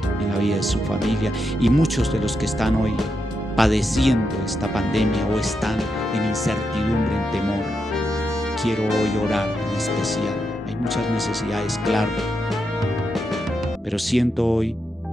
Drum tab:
HH |x-x-x-x-x-x-|x-x-x-x-x-x-|x-x-x-------|------------|
SD |------o-----|------o-----|--o---oo-ooo|------------|
T2 |------------|------------|------------|------------|
FT |------------|------------|------------|------------|
BD |o---o-----o-|o---o-----o-|o-----------|------------|

HH |------------|------------|------------|
SD |------------|------------|o-o-o---oo--|
T2 |------------|------------|------oo----|
FT |------------|------------|----------oo|
BD |------------|------------|------------|